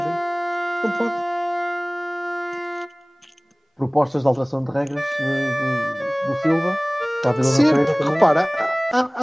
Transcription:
accordion
Already playing: F4
4.96 D5
5.94 D5
6.00 C#5
6.43 E5
6.49 D5
7.01 A#4
7.28 A4
7.52 C#5
7.62 A#4
7.68 C#5
8.07 D5
8.15 E5
8.20 D5
8.57 E5

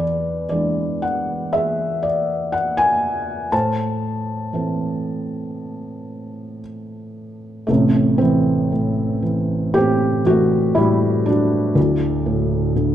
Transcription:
felt piano
Already playing: E2 G#4 B4 D5
0.49 E3 G#3 D4 D5
1.02 F#5
1.53 G#4 E5
2.03 D5
2.52 F#5
2.77 G#5
3.52 A2 C5 A5
4.53 E3 A3 C4
7.67 A1 A2 C3 A3
8.18 E3 C4
8.72 A2
9.22 E3
9.74 A2 C4 G4
10.25 E3 F#4
10.30 A3
10.75 A2 G3 E4
11.26 D4
11.30 F#3
11.75 D1 D2
12.26 A2
12.76 D3

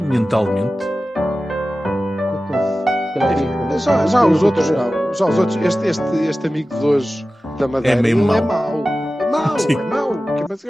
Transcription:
grand piano
Already playing: G2
0.10 B4
0.45 G3 B3 D4 B4
0.81 C5
1.15 D2 F#3 A3 D4 D5
1.50 C5
1.85 G2 B4
2.18 D5
2.53 G3 B3 D4 E5
2.87 F#5
3.20 E2 G3 B3 E4 G5
3.88 G2 E5
4.23 B4
4.57 G3 B3 E4 B4
4.92 C#5
5.27 A2 G3 A3 E4 B4
5.62 C#5
5.97 D3 A3 F#4 C#5
6.71 A2 D5
7.44 D2
8.15 D3
8.33 A3 D5
8.50 F#4 E5
8.68 A3
8.86 D3 F#5
9.03 D4
9.20 F#4 D5
9.38 A3
9.55 C#3 B4
9.74 A3
9.91 G4 A4
10.10 A3
10.27 D3 D5

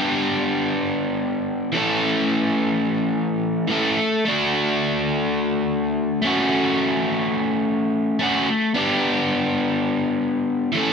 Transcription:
overdriven electric guitar
Already playing: B3 D4 G4
1.72 E3 A3 C#4
1.77 A4
3.68 E3 A3 C#4
3.72 A4
4.26 A3 D4
4.30 F#4
6.22 A3 C#4
6.27 F#4
8.19 A3 C#4 F#4
8.74 B3 D4 G4
10.72 E3 A3 C#4
10.77 A4

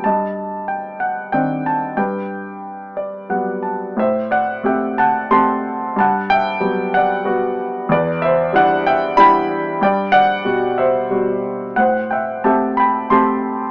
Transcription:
grand piano
0.04 G2 D#5 A5
0.68 G5
1.00 F#5
1.32 D#3 C4 D4 G5
1.66 A5
1.97 G2 B4 G5
2.97 D5
3.29 F#3 G3 B3 F#5
3.63 A5
3.97 A2 C5 E5
4.31 D5 F#5
4.63 A3 C4 G4 E5 G5
4.98 F#5 A5
5.31 A3 C4 G4 A5 C6
5.96 G2 A5
6.00 F#5
6.30 E5 G5
6.60 F#3 G3 B3
6.94 D5 F#5
7.25 G3 B3 F#4
7.89 E2 D5
7.93 B4
8.22 C5 E5
8.53 G3 D4 E4 F#5
8.58 D5
8.86 E5 G5
9.17 G3 D4 E4 G5 B5
9.81 G2 D5 G5
10.12 D5 F#5
10.45 B2 G3 F#4
10.78 C5 E5
11.11 B2 G3 F#4
11.76 A2 C5 F#5
12.11 E5 G5
12.44 A3 C4 G4 E5 A5
12.77 G5 B5
13.10 A3 C4 G4 A5 C6

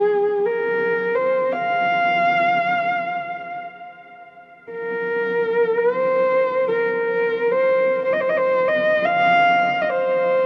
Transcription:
horsehead fiddle
Already playing: G#4
0.46 A#4
1.15 C5
1.52 F5
4.72 A#4
5.78 C5
6.68 A#4
7.52 C5
8.05 C5
8.13 D#5
8.21 C5
8.29 D#5
8.37 C5
8.68 D#5
9.06 F5
9.81 D#5
9.89 C5

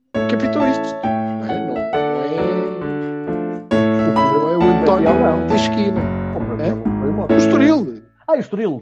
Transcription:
grand piano
0.14 A2 E4 A4 C#5
0.42 E5
0.60 E3 A3 C#4 C#5 E5 A5
1.03 A2 C#5 E5 G5
1.49 E3 A3 C#4 F#5
1.76 E5
1.93 D3 A4 D5 F#5
2.38 F#3 A3 D4 F#4 A4 D5
2.81 D3
3.27 F3 A3 D4
3.71 A2 E4 A4 C#5
3.99 E5
4.16 A3 C#4 E4 E5 B5
4.60 D2 A3 C#4 F#4 D5 F#5 A5
5.06 E2 E3 B3 E4 B4 E5 G#5
5.50 A2 C#5 E5 A5
5.96 F#1 F#2
6.40 A1 A2
6.85 G#1 G#2
7.29 A2 E3 C#4 E4 A4 C#5

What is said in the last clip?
capitou isto, não é? Não, não é, O, o, não é o António da esquina. O Penafiel É? não foi o moto. O Estoril. Ah, o Estoril,